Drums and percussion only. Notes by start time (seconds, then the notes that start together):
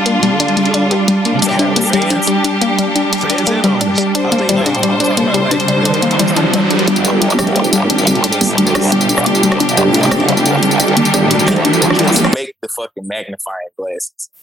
0.06 closed hi-hat
0.23 closed hi-hat
0.40 closed hi-hat
0.48 closed hi-hat
0.57 closed hi-hat
0.65 closed hi-hat
0.74 closed hi-hat
0.91 closed hi-hat
1.08 closed hi-hat
1.25 closed hi-hat
1.42 closed hi-hat
1.59 closed hi-hat
1.76 closed hi-hat
1.93 closed hi-hat
2.02 closed hi-hat
2.10 closed hi-hat
2.27 closed hi-hat
2.44 closed hi-hat
2.61 closed hi-hat
2.79 closed hi-hat
2.96 closed hi-hat
3.13 closed hi-hat
3.21 closed hi-hat
3.30 closed hi-hat
3.38 closed hi-hat
3.47 closed hi-hat
3.64 closed hi-hat
3.81 closed hi-hat
3.98 closed hi-hat
4.15 closed hi-hat
4.32 closed hi-hat
4.49 closed hi-hat
4.66 closed hi-hat
4.75 closed hi-hat
4.83 closed hi-hat
5.00 closed hi-hat
5.17 closed hi-hat
5.34 closed hi-hat
5.51 closed hi-hat
5.60 closed hi-hat
5.68 closed hi-hat
5.85 closed hi-hat
5.94 closed hi-hat
6.02 closed hi-hat
6.11 closed hi-hat
6.19 closed hi-hat
6.37 closed hi-hat
6.54 closed hi-hat
6.71 closed hi-hat
6.79 closed hi-hat
6.88 closed hi-hat
6.96 closed hi-hat, tambourine
7.05 closed hi-hat, tambourine
7.22 closed hi-hat
7.30 tambourine
7.39 cross-stick, closed hi-hat, tambourine
7.47 closed hi-hat
7.56 closed hi-hat
7.64 tambourine
7.73 closed hi-hat, tambourine
7.90 closed hi-hat
7.98 tambourine
8.07 closed hi-hat, tambourine
8.15 closed hi-hat
8.24 closed hi-hat
8.32 closed hi-hat, tambourine
8.41 closed hi-hat, tambourine
8.58 closed hi-hat
8.67 tambourine
8.75 cross-stick, closed hi-hat, tambourine
8.84 closed hi-hat
8.92 closed hi-hat
9.01 tambourine
9.09 closed hi-hat, tambourine
9.18 cross-stick
9.26 closed hi-hat
9.35 tambourine
9.43 closed hi-hat, tambourine
9.52 cross-stick, closed hi-hat
9.60 closed hi-hat
9.69 closed hi-hat, tambourine
9.77 closed hi-hat, tambourine
9.94 closed hi-hat
10.03 tambourine
10.11 cross-stick, closed hi-hat, tambourine
10.20 closed hi-hat
10.29 closed hi-hat
10.37 tambourine
10.46 closed hi-hat, tambourine
10.63 closed hi-hat
10.71 tambourine
10.80 closed hi-hat, tambourine
10.88 closed hi-hat
10.97 closed hi-hat
11.05 closed hi-hat, tambourine
11.14 closed hi-hat, tambourine
11.31 closed hi-hat
11.39 tambourine
11.48 cross-stick, closed hi-hat, tambourine
11.56 closed hi-hat
11.65 closed hi-hat
11.73 tambourine
11.82 closed hi-hat, tambourine
11.90 cross-stick
11.99 closed hi-hat
12.07 tambourine
12.16 closed hi-hat, tambourine
12.24 cross-stick, closed hi-hat